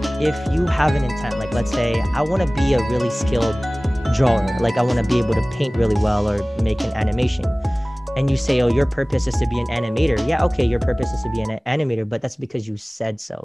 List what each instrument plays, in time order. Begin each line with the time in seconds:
Already playing: 808-style bass C#2, string section C#3 C#4 E4 G#4, harp C#3 G#3 E4 C#5
0.03 synth bell E5 E6, snare, clap, closed hi-hat
0.14 closed hi-hat
0.25 synth bell F#5 F#6, closed hi-hat
0.36 closed hi-hat
0.46 808-style bass E2, kick, closed hi-hat
0.57 closed hi-hat
0.67 808-style bass C#2, synth bell E5 E6, kick
0.78 closed hi-hat
0.87 808-style bass G#1, harp G#3 G#4 B4 D#5, string section G#3 B3 D#4, synth bell G#5 G#6, kick, closed hi-hat
0.99 closed hi-hat
1.09 synth bell B5 B6, closed hi-hat
1.21 closed hi-hat
1.31 synth bell C#5 C#6, closed hi-hat
1.41 closed hi-hat
1.51 808-style bass B1, harp G#3 G#4 B4 D#5, kick, closed hi-hat, open hi-hat
1.59 closed hi-hat
1.66 closed hi-hat
1.72 synth bell D#5 D#6, snare, clap, closed hi-hat
1.84 closed hi-hat
1.94 808-style bass G#1, synth bell B5 B6, kick, closed hi-hat
2.05 kick, closed hi-hat
2.15 closed hi-hat
2.26 closed hi-hat
2.36 808-style bass G#1, harp G#3 G#4 B4 D#5, kick
2.47 closed hi-hat
2.57 808-style bass C#2, harp C#3 G#3 E4 C#5, string section C#3 C#4 E4 G#4, synth bell G#5 G#6, kick, closed hi-hat
2.68 closed hi-hat
2.78 synth bell B5 B6, closed hi-hat
2.90 closed hi-hat
3.00 synth bell C#5 C#6, closed hi-hat
3.10 closed hi-hat
3.20 808-style bass C#2, harp C#3 G#3 E4 C#5, kick, closed hi-hat
3.28 closed hi-hat
3.35 closed hi-hat
3.41 synth bell E5 E6, snare, clap, closed hi-hat
3.53 closed hi-hat
3.63 synth bell F#5 F#6, closed hi-hat
3.74 closed hi-hat
3.84 808-style bass C#2, kick, closed hi-hat
3.95 closed hi-hat
4.05 808-style bass C#2, synth bell E5 E6, kick
4.16 closed hi-hat
4.25 808-style bass B1, harp B2 F#3 E4 B4, string section F#3 B3, synth bell G#5 G#6, kick, closed hi-hat
4.37 closed hi-hat
4.48 synth bell A5 A6, closed hi-hat
4.59 closed hi-hat
4.69 synth bell B5 B6, closed hi-hat
4.79 closed hi-hat
4.89 808-style bass B1, harp B2 F#3 E4 B4, kick, snare, clap, closed hi-hat, open hi-hat
4.97 closed hi-hat
5.04 closed hi-hat
5.10 synth bell C#5 C#6, snare, clap, closed hi-hat
5.22 closed hi-hat
5.32 808-style bass B2, synth bell B5 B6, kick, closed hi-hat
5.43 closed hi-hat
5.53 closed hi-hat
5.64 closed hi-hat
5.74 808-style bass B1, harp B2 F#3 E4 B4, kick
5.85 closed hi-hat
5.90 closed hi-hat
5.95 808-style bass C#2, synth bell G#5 G#6, kick, closed hi-hat, crash
6.01 closed hi-hat
6.07 closed hi-hat
6.16 synth bell B5 B6
6.28 closed hi-hat
6.38 synth bell C#5 C#6, closed hi-hat
6.59 808-style bass C#2, kick, closed hi-hat
6.69 closed hi-hat
6.79 synth bell E5 E6, snare, clap, closed hi-hat
6.91 closed hi-hat
7.01 808-style bass C#2, synth bell F#5 F#6, kick, closed hi-hat
7.12 closed hi-hat
7.22 808-style bass E2, kick, closed hi-hat
7.43 808-style bass C#2, synth bell E5 E6, kick, closed hi-hat
7.64 808-style bass G#1, synth bell G#5 G#6, kick, closed hi-hat
7.76 closed hi-hat
7.85 synth bell B5 B6
7.97 closed hi-hat
8.07 synth bell C#5 C#6, closed hi-hat
8.28 808-style bass B1, kick, closed hi-hat
8.38 closed hi-hat
8.49 synth bell D#5 D#6, snare, clap, closed hi-hat
8.60 closed hi-hat
8.70 808-style bass G#1, synth bell B5 B6, kick, closed hi-hat
8.81 kick, closed hi-hat
8.91 closed hi-hat
9.12 808-style bass G#1, kick, closed hi-hat
9.33 808-style bass C#2, synth bell G#5 G#6, kick, closed hi-hat
9.45 closed hi-hat
9.54 synth bell B5 B6
9.66 closed hi-hat
9.76 synth bell C#5 C#6, closed hi-hat
9.97 808-style bass C#2, kick, closed hi-hat
10.07 closed hi-hat
10.18 synth bell E5 E6, snare, clap, closed hi-hat
10.29 closed hi-hat
10.39 808-style bass C#2, synth bell F#5 F#6, kick, closed hi-hat
10.50 closed hi-hat
10.60 808-style bass C#2, kick, closed hi-hat
10.81 808-style bass C#2, synth bell E5 E6, kick, closed hi-hat
11.03 808-style bass B1, synth bell G#5 G#6, kick, closed hi-hat
11.14 closed hi-hat
11.23 synth bell A5 A6
11.35 closed hi-hat
11.45 synth bell B5 B6, closed hi-hat